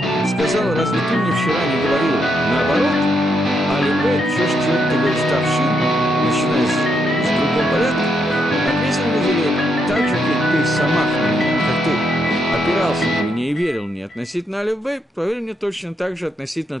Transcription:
<<
  \new Staff \with { instrumentName = "Lead electric guitar" } { \time 4/4 \key b \dorian \tempo 4 = 166 << { r2 r8 <cis' cis''>8 <dis' dis''>8 <e' e''>8~ | \key b \mixolydian <e' e''>4 <cis' cis''>4 <b b'>4 <b b'>8 <cis' cis''>8 | <d' d''>2 r8 <cis' cis''>8 <d' d''>8 <dis' dis''>8~ | <dis' dis''>4 <b b'>8 <cis' cis''>8 <dis' dis''>4 <fis' fis''>4 |
<fis' fis''>2 r8 <cis' cis''>8 <dis' dis''>8 <e' e''>8~ | <e' e''>4 <cis' cis''>8 <b b'>4. <b b'>8 <cis' cis''>8 | <d' d''>2 r8 <cis' cis''>8 <d' d''>8 <e' e''>16 <d' d''>16 | <cis' cis''>8. <b b'>4 <b b'>16 <b b'>8. <cis' cis''>16 <b b'>8 <e' e''>8~ |
<e' e''>2.~ <e' e''>8 r8 | e''8 r2. r8 | } \\ { a''8 g''8 d''8 b'8 a'8 g'8 fis'4 | r1 | r1 | r1 |
r1 | r1 | r1 | r1 |
r1 | r1 | } >> }
  \new Staff \with { instrumentName = "Overdriven electric guitar" } { \clef bass \time 4/4 \key b \dorian <b, fis a>8 <b, fis>8 <b, fis a>8 <b, fis>8 <b, fis>8 <b, fis a>8 <b, fis>8 <b, fis>8 | \key b \mixolydian <e gis b e'>2 <e gis b e'>4. <g, d g b d'>8~ | <g, d g b d'>4. <g, d g b d'>2 r8 | <b, dis fis b dis'>2 <b, dis fis b dis'>2 |
<b, dis fis b dis'>2 <b, dis fis b dis'>2 | <e gis b e'>2 <e gis b e'>4. <g, d g b d'>8~ | <g, d g b d'>4. <g, d g b d'>2 r8 | <b, dis fis b dis'>2 <b, dis fis b dis'>2 |
<e gis b e'>2 <e gis b e'>2 | <e gis b e' gis'>8 r2. r8 | }
>>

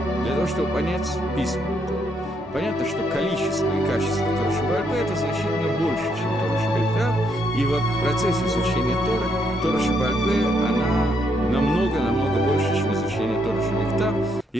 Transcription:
<<
  \new Staff \with { instrumentName = "Violin section" } { \time 6/8 \key e \dorian \tempo 4. = 50 d''2 r4 | e''4. fis''4. | e''4. a''4. | cis'''4. cis'''4. |
d'''4. b''8 r8 a''8 | g''4. e''4. | }
  \new Staff \with { instrumentName = "Cello section" } { \time 6/8 \key e \dorian fis'4. b'8 g'8 fis'8 | e'4. d'8 b'8 a'8 | gis'4. fis'8 e'8 a'8 | fis'4. ais'8 fis'8 e'8 |
d'4. fis'4. | e'4. e'4. | }
  \new Staff \with { instrumentName = "Violin section" } { \time 6/8 \key e \dorian << { d''2. | d''2.~ | d''4. cis''4. | r8 cis''4. cis''4 |
b'8 b'4. b'4 | b'4. a'4. | } \\ { b16 d'16 fis'16 b'16 fis'16 d'16 b16 d'16 fis'16 b'16 fis'16 d'16 | d'16 e'16 g'16 b'16 g'16 e'16 d'16 e'16 g'16 b'16 g'16 e'16 | d'16 e'16 gis'16 b'16 gis'16 e'16 a16 cis'16 e'16 a'16 e'16 cis'16 | r8 fis'4. fis'4 |
fis'8 fis'4. fis'4 | e'4. e'4. | } >> }
  \new Staff \with { instrumentName = "Viola section" } { \time 6/8 \key e \dorian << { fis'2. | e'2.~ | e'2. | r8 e'4. e'4 |
d'8 d'4. d'4 | d'4. cis'4. | } \\ { fis2. | g2. | e2. | r8 fis4. fis4 |
a8 a4. a4 | g4. g4. | } >> }
  \new Staff \with { instrumentName = "Double bass section" } { \clef bass \time 6/8 \key e \dorian d,2. | g,,2. | gis,,4. a,,4. | ais,,4. ais,,4. |
b,,4. b,,4. | g,,4. a,,4. | }
>>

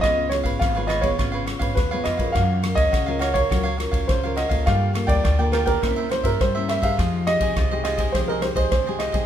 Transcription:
<<
  \new Staff \with { instrumentName = "Grand piano" } { \time 4/4 \key f \minor \tempo 4 = 104 ees''8 des''8 f''8 ees''16 des''4~ des''16 ces''8 ees''8 | f''8. ees''8. des''16 des''4~ des''16 c''8 ees''8 | f''8. d''8. bes'16 bes'8. c''16 bes'16 c''8 e''16 f''16~ | f''8 ees''4 ees''8 c''16 bes'16 c''16 c''16 c''8 ees''8 | }
  \new Staff \with { instrumentName = "Cavaquinho" } { \time 4/4 \key f \minor <f' ces'' des'' f''>8 r16 <ces'' des'' f''>16 <f' ces'' des'' f''>16 <ces'' des'' f''>16 <f' ces'' des'' f''>16 <ces'' des'' f''>16 <f' ces'' des'' f''>16 <ces'' des'' f''>16 r16 <ces'' des'' f''>8 <ces'' des'' f''>16 <f' ces'' des'' f''>16 <ces'' des'' f''>16 | <ges' bes' des'' f''>8 r16 <bes' des'' f''>16 <ges' bes' des'' f''>16 <bes' des'' f''>16 <ges' bes' des'' f''>16 <bes' des'' f''>16 <ges' bes' des'' f''>16 <bes' des'' f''>16 r16 <bes' des'' f''>8 <bes' des'' f''>16 <ges' bes' des'' f''>16 <bes' des'' f''>16 | <f' bes' d'' g''>8 r16 <bes' d'' g''>16 <f' bes' d'' g''>16 <bes' d'' g''>16 <f' bes' d'' g''>16 <bes' d'' g''>16 <e' bes' c'' e''>16 <bes' c'' e''>16 r16 <bes' c'' e''>8 <bes' c'' e''>16 <e' bes' c'' e''>16 <bes' c'' e''>16 | <f' aes' c'' ees''>8 r16 <aes' c'' ees''>16 <f' aes' c'' ees''>16 <aes' c'' ees''>16 <f' aes' c'' ees''>16 <aes' c'' ees''>16 <f' aes' c'' ees''>16 <aes' c'' ees''>16 r16 <aes' c'' ees''>8 <aes' c'' ees''>16 <f' aes' c'' ees''>16 <aes' c'' ees''>16 | }
  \new Staff \with { instrumentName = "Nylon-string guitar" } { \time 4/4 \key f \minor << { <aes ces' f'>8 <aes ces' f'>8. <aes ces' f'>8 <aes ces' f'>16 <aes ces' f'>8 <aes ces' f'>8. <aes ces' f'>8 <des' f' bes'>16~ | <des' f' bes'>8 <des' f' bes'>8 r16 <des' f' bes'>8 <des' f' bes'>16 <des' f' bes'>16 r16 <des' f' bes'>8. <des' f' bes'>8 <bes f' a'>16~ | <bes f' a'>8 <bes f' a'>8 r16 <bes f' a'>8. <bes des' e'>8 <bes des' e'>8 r16 <bes des' e'>8 <aes ees' g'>16~ | <aes ees' g'>8 <aes ees' g'>8. <aes ees' g'>8. <aes ees' g'>8 <aes ees' g'>8 r16 <aes ees' g'>8 <aes ees' g'>16 | } \\ { des4 aes,4 des4 aes,4 | ges4 des4 ges4 des4 | g4 d4 c4 g4 | f4 c4 f4 c4 | } >> }
  \new Staff \with { instrumentName = "Upright bass" } { \clef bass \time 4/4 \key f \minor des,8. aes,,16 aes,,4 aes,,8. aes,,16 ees,8 f,8 | ges,8. des,16 des,4 des,8. des,16 des,8. des,16 | g,8. d,16 d,4 c,8. g,16 g,8. g,16 | f,8. c,16 c,4 c,8. c,16 c,8. c,16 | }
  \new DrumStaff \with { instrumentName = "Drums" } \drummode { \time 4/4 <bd cymr ss>8 <cymr ss>16 <bd cymr>16 <bd cymr ss>8 <cymr ss>16 <bd cymr>16 <bd cymr ss>8 <cymr ss>16 <bd cymr>16 <bd cymr ss>8 <cymr ss>16 <bd cymr>16 | <bd cymr ss>8 <cymr ss>16 <bd cymr>16 <bd cymr ss>8 <cymr ss>16 <bd cymr>16 <bd cymr ss>8 <cymr ss>16 <bd cymr>16 <bd cymr ss>8 <cymr ss>16 <bd cymr>16 | <bd cymr ss>8 <cymr ss>16 <bd cymr>16 <bd cymr ss>8 <cymr ss>16 <bd cymr>16 <bd cymr ss>8 <cymr ss>16 <bd cymr>16 <bd cymr ss>8 <cymr ss>16 <bd cymr>16 | <bd cymr ss>8 <cymr ss>16 <bd cymr>16 <bd cymr ss>8 <cymr ss>16 <bd cymr>16 <bd cymr ss>8 <cymr ss>16 <bd cymr>16 <bd cymr ss>8 <cymr ss>16 <bd cymr>16 | }
>>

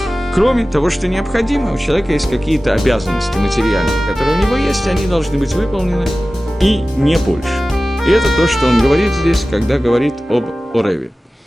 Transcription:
<<
  \new Staff \with { instrumentName = "Trumpet" } { \time 4/4 \key g \minor \tempo 4 = 110 f'4 r2. | r4. f'8 g'8 bes'4 a'8 | g'4 r2. | r4. f'8 g'8 bes'4 a'8 |
g'4 r2. | }
  \new Staff \with { instrumentName = "Grand piano" } { \time 4/4 \key g \minor << { r2 r8 a''16 f''16 f''8 g''8 | g,4. r2 r8 | g,4. r2 r8 | c4. r2 r8 |
c4. r4. g''8 f''8 | } \\ { <c' d' f' a'>8 r16 <c' d' f' c''>8 r16 <c' d' f' a'>16 r16 <c' d' f' g'>8 r16 <c' d' f' a'>8. r16 <c' d' f' a'>16 | <bes d' g' a'>8 r16 <bes d' g' c''>8 r16 <bes d' g' c''>16 r16 <bes d' g' bes'>8 r16 <a bes d' g' a''>8. r16 <bes d' g' a'>16 | <bes d' g' a'>8 r16 <bes d' g' a'>8 r16 <bes d' g' a'>16 r16 <bes d' g' c''>8 r16 <bes d' g' bes'>8. r16 <bes d' g' a'>16 | <c' d' g' c''>8 r16 <c' d' g' c''>8 r16 <c' d' g' c''>16 r16 <c' d' g' c''>8 r16 <c' d' g' c''>8. r16 <c' d' g' bes'>16 |
<c' d' g' bes'>8 r16 <c' d' g' c''>8 r16 <c' d' g' c''>16 r16 <c' d' g' c''>8 r16 <c' d' g' bes'>8. r16 <c' d' g' c''>16 | } >> }
  \new Staff \with { instrumentName = "Analog synth bass" } { \clef bass \time 4/4 \key g \minor f,,8. f,,4.~ f,,16 f,,4 f,,8 | g,,8. g,,8. g,,8 g,,4. f,,8 | g,,8. g,,4.~ g,,16 g,,4 bes,,8 | c,8. c,8. c,8 c,4. bes,,8 |
c,8. c,4~ c,16 r2 | }
  \new DrumStaff \with { instrumentName = "Drums" } \drummode { \time 4/4 r4 r4 r4 r4 | <hh bd>8 hh8 <hh bd sn>8 hh8 <hh bd>8 hh8 <hh bd sn>8 hh16 hh16 | <hh bd>8 hh8 <hh bd sn>8 hh16 hh16 <hh bd>8 hh8 <hh bd sn>8 <hh sn>16 hh16 | <hh bd>8 hh8 <hh bd sn>8 hh16 hh16 <hh bd>8 hh8 <hh bd sn>8 <hh sn>8 |
<hh bd>8 <hh tomfh>8 <hh bd sn>8 <hh tomfh>8 r4 r4 | }
>>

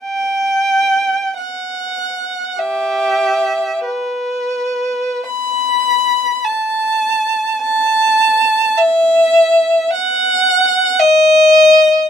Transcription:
\new Staff \with { instrumentName = "Violin" } { \time 6/8 \key e \minor \tempo 4. = 51 g''4. fis''4. | <g' e''>4. b'4. | b''4. a''4. | a''4. e''4. |
fis''4. dis''4. | }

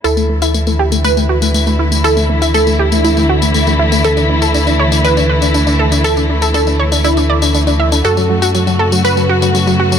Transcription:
<<
  \new Staff \with { instrumentName = "Synth pluck" } { \time 4/4 \key d \major \tempo 4 = 120 a'2 b'2 | a'4 a'4 e'4. r8 | a'2 b'2 | a'4 a'4 e'4. r8 |
a'2 b'2 | }
  \new Staff \with { instrumentName = "Synth pluck" } { \time 4/4 \key d \major e'16 a16 a16 e'16 a16 a16 g'16 a16 a16 a16 fis'16 a16 a16 a16 e'16 a16 | e'16 a16 a16 e'16 a16 a16 g'16 a16 a16 a16 fis'16 a16 a16 a16 e'16 a16 | a'16 d'16 d'16 a'16 d'16 d'16 cis''16 d'16 d'16 d'16 b'16 d'16 d'16 d'16 a'16 d'16 | a'16 d'16 d'16 a'16 d'16 d'16 cis''16 d'16 d'16 d'16 d''16 d'16 d'16 d'16 e''16 d'16 |
fis'16 fis16 fis16 fis'16 fis16 fis16 a'16 fis16 fis16 fis16 fis'16 fis16 fis16 fis16 fis'16 fis16 | }
  \new Staff \with { instrumentName = "String section" } { \clef bass \time 4/4 \key d \major << { <d e e'>1~ | <d e e'>1~ | <d e e'>1~ | <d e e'>1 |
<cis fis fis'>1 | } \\ { a1~ | a1~ | a1~ | a1~ |
a1 | } >> }
  \new Staff \with { instrumentName = "Analog synth bass" } { \clef bass \time 4/4 \key d \major d,1~ | d,1~ | d,1~ | d,1 |
fis,1 | }
  \new DrumStaff \with { instrumentName = "Drums" } \drummode { \time 4/4 tamb16 tamb8 tamb16 tamb16 tamb8 tamb16 tamb16 tamb8 tamb16 tamb16 tamb8 tamb16 | tamb16 tamb8 tamb16 tamb16 tamb8 tamb16 tamb16 tamb8 tamb16 tamb16 tamb8 tamb16 | tamb16 tamb8 tamb16 tamb16 tamb8 tamb16 tamb16 tamb8 tamb16 tamb16 tamb8 tamb16 | tamb16 tamb8 tamb16 tamb16 tamb8 tamb16 tamb16 tamb8 tamb16 tamb16 tamb8 tamb16 |
tamb16 tamb8 tamb16 tamb16 tamb8 tamb16 tamb16 tamb8 tamb16 tamb16 tamb8 tamb16 | }
>>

